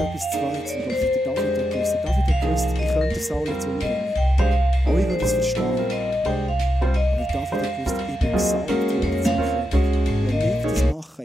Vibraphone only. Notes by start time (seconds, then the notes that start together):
0.00 G5
0.21 F5
0.65 C#5 D5
0.90 C5
1.73 D#5
2.07 G5
2.31 F5
2.79 D#5
3.01 A#4
3.82 D#5
4.17 G5
4.39 F5
4.87 D5
5.10 C5
5.91 D#5
6.26 G5
6.48 F5
6.96 D#5
7.18 F5
8.22 D#5
8.68 C#5
9.03 C#5
9.25 F5
10.32 D#5
10.78 C#5